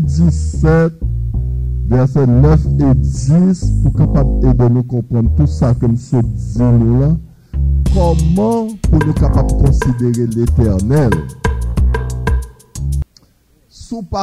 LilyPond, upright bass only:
\new Staff \with { instrumentName = "Upright bass" } { \clef bass \time 4/4 \key dis \phrygian \tempo 4 = 92 dis,8. cis,16 r8 ais,,8 b,,4 r8 cis,8 | cis,8. ais,,16 r8 gis,,8 gis,,4 r4 | dis,8. cis,16 r8 ais,,8 b,,4 r8 cis,8 | cis,8. ais,,16 r8 gis,,8 gis,,4 r4 |
dis,8. cis,16 r8 ais,,8 b,,4 r8 cis,8 | }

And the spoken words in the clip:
17, verset 9 et 10, pour capable aider nous comprendre tout ça que M. dit nous là. Comment pour nous capables de considérer l'éternel? Pas